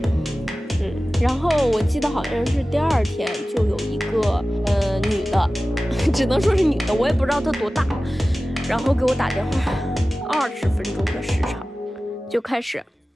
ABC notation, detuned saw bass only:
X:1
M:4/4
L:1/8
Q:"Swing 16ths" 1/4=136
K:Ebdor
V:1 name="Detuned saw bass" clef=bass
E,,,2 z F,,,4 z | G,,,6 z2 | A,,,3 B,,,4 E,,, | B,,,6 B,,, E,,,- |
E,,,2 z F,,,4 z | G,,,6 z2 | A,,,3 B,,, z4 |]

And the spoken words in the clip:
嗯嗯，然后我记得好像是第二天就有一个呃女的，只能说是女的，我也不知道她多大。然后给我打电话，二十分钟的时长，就开始，